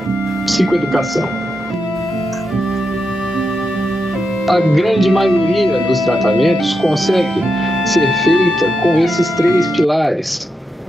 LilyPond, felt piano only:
\new Staff \with { instrumentName = "Felt piano" } { \clef bass \time 3/4 \key c \major \tempo 4 = 73 c,8 a8 c'8 a8 f8 a8 | c,8 g8 c'8 g8 e'8 g8 | c,8 g8 b8 g8 d'8 g8 | c,8 a8 d'8 a8 f8 a8 | }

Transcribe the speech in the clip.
psicoeducação. A grande maioria dos tratamentos consegue ser feita com esses três pilares.